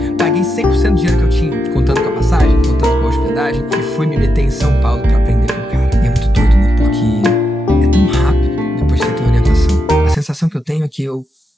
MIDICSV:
0, 0, Header, 1, 5, 480
1, 0, Start_track
1, 0, Tempo, 882353
1, 1544, Time_signature, 4, 2, 24, 8
1, 5519, End_track
2, 0, Start_track
2, 0, Title_t, "FM electric piano"
2, 0, Program_c, 0, 5
2, 0, Control_c, 0, 64, 127
2, 0, Note_on_c, 0, 57, 51
2, 0, Note_on_c, 0, 58, 48
2, 0, Note_on_c, 0, 62, 72
2, 0, Note_on_c, 0, 65, 61
2, 100, Note_off_c, 0, 65, 0
2, 107, Note_on_c, 0, 65, 87
2, 112, Note_off_c, 0, 62, 0
2, 324, Note_off_c, 0, 57, 0
2, 325, Note_off_c, 0, 58, 0
2, 329, Note_off_c, 0, 65, 0
2, 348, Note_on_c, 0, 67, 98
2, 804, Note_off_c, 0, 67, 0
2, 1028, Note_on_c, 0, 68, 73
2, 1063, Note_off_c, 0, 68, 0
2, 1065, Note_on_c, 0, 69, 92
2, 1307, Note_on_c, 0, 58, 56
2, 1311, Note_on_c, 0, 62, 52
2, 1312, Control_c, 0, 64, 0
2, 1314, Note_on_c, 0, 64, 60
2, 1399, Control_c, 0, 64, 127
2, 1540, Note_on_c, 0, 70, 108
2, 1559, Note_off_c, 0, 69, 0
2, 2004, Note_off_c, 0, 58, 0
2, 2006, Note_off_c, 0, 62, 0
2, 2007, Note_off_c, 0, 64, 0
2, 2019, Note_on_c, 0, 67, 77
2, 2036, Note_off_c, 0, 70, 0
2, 3200, Note_off_c, 0, 67, 0
2, 3472, Control_c, 0, 64, 0
2, 3555, Control_c, 0, 64, 127
2, 3700, Note_on_c, 0, 62, 69
2, 3937, Note_on_c, 0, 65, 89
2, 3949, Note_off_c, 0, 62, 0
2, 4176, Note_on_c, 0, 67, 97
2, 4180, Note_on_c, 0, 57, 56
2, 4184, Note_on_c, 0, 60, 52
2, 4187, Note_on_c, 0, 62, 64
2, 4188, Note_off_c, 0, 65, 0
2, 4508, Note_off_c, 0, 57, 0
2, 4510, Note_off_c, 0, 60, 0
2, 4512, Note_off_c, 0, 62, 0
2, 4638, Note_off_c, 0, 67, 0
2, 4897, Note_on_c, 0, 69, 93
2, 5380, Note_on_c, 0, 70, 111
2, 5390, Control_c, 0, 64, 0
2, 5395, Note_off_c, 0, 69, 0
2, 5483, Control_c, 0, 64, 127
2, 5519, Note_off_c, 0, 70, 0
2, 5519, End_track
3, 0, Start_track
3, 0, Title_t, "Nylon-string guitar"
3, 0, Program_c, 1, 24
3, 0, Note_on_c, 1, 43, 73
3, 0, Note_on_c, 1, 58, 54
3, 0, Note_on_c, 1, 62, 65
3, 96, Note_off_c, 1, 62, 0
3, 103, Note_on_c, 1, 62, 64
3, 343, Note_off_c, 1, 58, 0
3, 345, Note_on_c, 1, 58, 58
3, 585, Note_on_c, 1, 53, 58
3, 824, Note_off_c, 1, 58, 0
3, 826, Note_on_c, 1, 58, 61
3, 1058, Note_off_c, 1, 53, 0
3, 1064, Note_on_c, 1, 53, 60
3, 1303, Note_on_c, 1, 48, 77
3, 1355, Note_off_c, 1, 62, 0
3, 1356, Note_off_c, 1, 43, 0
3, 1356, Note_off_c, 1, 53, 0
3, 1538, Note_off_c, 1, 48, 0
3, 1545, Note_on_c, 1, 48, 75
3, 1547, Note_on_c, 1, 64, 63
3, 1561, Note_off_c, 1, 58, 0
3, 1784, Note_on_c, 1, 58, 57
3, 2016, Note_off_c, 1, 64, 0
3, 2023, Note_on_c, 1, 64, 70
3, 2260, Note_off_c, 1, 58, 0
3, 2262, Note_on_c, 1, 58, 55
3, 2503, Note_on_c, 1, 55, 63
3, 2739, Note_off_c, 1, 58, 0
3, 2741, Note_on_c, 1, 58, 59
3, 2974, Note_off_c, 1, 55, 0
3, 2981, Note_on_c, 1, 55, 64
3, 3219, Note_off_c, 1, 58, 0
3, 3221, Note_on_c, 1, 58, 59
3, 3459, Note_off_c, 1, 48, 0
3, 3461, Note_on_c, 1, 46, 82
3, 3463, Note_off_c, 1, 64, 0
3, 3465, Note_on_c, 1, 62, 67
3, 3514, Note_off_c, 1, 55, 0
3, 3701, Note_off_c, 1, 58, 0
3, 3703, Note_on_c, 1, 57, 59
3, 3941, Note_off_c, 1, 62, 0
3, 3943, Note_on_c, 1, 62, 65
3, 4182, Note_off_c, 1, 57, 0
3, 4184, Note_on_c, 1, 55, 60
3, 4311, Note_off_c, 1, 55, 0
3, 4311, Note_on_c, 1, 57, 49
3, 4424, Note_on_c, 1, 53, 61
3, 4659, Note_off_c, 1, 57, 0
3, 4665, Note_on_c, 1, 57, 60
3, 4898, Note_off_c, 1, 53, 0
3, 4904, Note_on_c, 1, 53, 61
3, 5139, Note_off_c, 1, 57, 0
3, 5145, Note_on_c, 1, 57, 63
3, 5381, Note_off_c, 1, 53, 0
3, 5383, Note_off_c, 1, 46, 0
3, 5383, Note_on_c, 1, 51, 82
3, 5386, Note_on_c, 1, 67, 69
3, 5437, Note_off_c, 1, 57, 0
3, 5519, Note_off_c, 1, 51, 0
3, 5519, Note_off_c, 1, 62, 0
3, 5519, Note_off_c, 1, 67, 0
3, 5519, End_track
4, 0, Start_track
4, 0, Title_t, "FM bass"
4, 0, Program_c, 2, 39
4, 348, Note_on_c, 2, 36, 79
4, 527, Note_off_c, 2, 36, 0
4, 587, Note_on_c, 2, 34, 88
4, 767, Note_off_c, 2, 34, 0
4, 959, Note_on_c, 2, 36, 78
4, 1040, Note_off_c, 2, 36, 0
4, 1197, Note_on_c, 2, 34, 92
4, 1308, Note_on_c, 2, 36, 96
4, 1316, Note_off_c, 2, 34, 0
4, 1766, Note_off_c, 2, 36, 0
4, 1918, Note_on_c, 2, 31, 51
4, 1961, Note_off_c, 2, 31, 0
4, 2268, Note_on_c, 2, 31, 90
4, 2448, Note_off_c, 2, 31, 0
4, 2510, Note_on_c, 2, 36, 85
4, 2689, Note_off_c, 2, 36, 0
4, 2878, Note_on_c, 2, 34, 91
4, 2960, Note_off_c, 2, 34, 0
4, 3117, Note_on_c, 2, 36, 94
4, 3199, Note_off_c, 2, 36, 0
4, 3224, Note_on_c, 2, 33, 85
4, 3405, Note_off_c, 2, 33, 0
4, 3464, Note_on_c, 2, 34, 111
4, 3743, Note_off_c, 2, 34, 0
4, 3836, Note_on_c, 2, 38, 47
4, 3880, Note_off_c, 2, 38, 0
4, 4187, Note_on_c, 2, 38, 89
4, 4367, Note_off_c, 2, 38, 0
4, 4426, Note_on_c, 2, 36, 87
4, 4606, Note_off_c, 2, 36, 0
4, 4796, Note_on_c, 2, 38, 92
4, 4878, Note_off_c, 2, 38, 0
4, 5036, Note_on_c, 2, 34, 96
4, 5118, Note_off_c, 2, 34, 0
4, 5144, Note_on_c, 2, 38, 91
4, 5325, Note_off_c, 2, 38, 0
4, 5387, Note_on_c, 2, 39, 109
4, 5519, Note_off_c, 2, 39, 0
4, 5519, End_track
5, 0, Start_track
5, 0, Title_t, "Drums"
5, 104, Note_on_c, 9, 42, 56
5, 110, Note_on_c, 9, 37, 107
5, 159, Note_off_c, 9, 42, 0
5, 165, Note_off_c, 9, 37, 0
5, 587, Note_on_c, 9, 42, 69
5, 641, Note_off_c, 9, 42, 0
5, 1064, Note_on_c, 9, 42, 69
5, 1070, Note_on_c, 9, 37, 106
5, 1118, Note_off_c, 9, 42, 0
5, 1124, Note_off_c, 9, 37, 0
5, 1305, Note_on_c, 9, 36, 104
5, 1306, Note_on_c, 9, 42, 42
5, 1360, Note_off_c, 9, 36, 0
5, 1360, Note_off_c, 9, 42, 0
5, 1436, Note_on_c, 9, 42, 66
5, 1490, Note_off_c, 9, 42, 0
5, 1546, Note_on_c, 9, 42, 63
5, 1600, Note_off_c, 9, 42, 0
5, 2024, Note_on_c, 9, 42, 63
5, 2030, Note_on_c, 9, 37, 100
5, 2078, Note_off_c, 9, 42, 0
5, 2085, Note_off_c, 9, 37, 0
5, 2505, Note_on_c, 9, 42, 66
5, 2559, Note_off_c, 9, 42, 0
5, 2744, Note_on_c, 9, 36, 88
5, 2798, Note_off_c, 9, 36, 0
5, 2983, Note_on_c, 9, 42, 68
5, 2988, Note_on_c, 9, 37, 107
5, 3037, Note_off_c, 9, 42, 0
5, 3043, Note_off_c, 9, 37, 0
5, 3221, Note_on_c, 9, 42, 43
5, 3222, Note_on_c, 9, 36, 85
5, 3276, Note_off_c, 9, 42, 0
5, 3277, Note_off_c, 9, 36, 0
5, 3350, Note_on_c, 9, 42, 67
5, 3353, Note_on_c, 9, 36, 83
5, 3405, Note_off_c, 9, 42, 0
5, 3407, Note_off_c, 9, 36, 0
5, 3460, Note_on_c, 9, 42, 64
5, 3462, Note_on_c, 9, 36, 115
5, 3514, Note_off_c, 9, 42, 0
5, 3517, Note_off_c, 9, 36, 0
5, 3941, Note_on_c, 9, 42, 59
5, 3948, Note_on_c, 9, 37, 104
5, 3996, Note_off_c, 9, 42, 0
5, 4002, Note_off_c, 9, 37, 0
5, 4425, Note_on_c, 9, 42, 71
5, 4479, Note_off_c, 9, 42, 0
5, 4903, Note_on_c, 9, 42, 68
5, 4909, Note_on_c, 9, 37, 116
5, 4957, Note_off_c, 9, 42, 0
5, 4963, Note_off_c, 9, 37, 0
5, 5143, Note_on_c, 9, 36, 77
5, 5143, Note_on_c, 9, 42, 44
5, 5197, Note_off_c, 9, 36, 0
5, 5197, Note_off_c, 9, 42, 0
5, 5272, Note_on_c, 9, 42, 70
5, 5327, Note_off_c, 9, 42, 0
5, 5383, Note_on_c, 9, 42, 64
5, 5438, Note_off_c, 9, 42, 0
5, 5519, End_track
0, 0, End_of_file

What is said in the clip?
Paguei 100% do dinheiro que eu tinha, contando com a passagem, contando com a hospedagem, e fui me meter em São Paulo para aprender com o cara. E é muito doido, né? Porque é tão rápido depois que você tem orientação. A sensação que eu tenho é que eu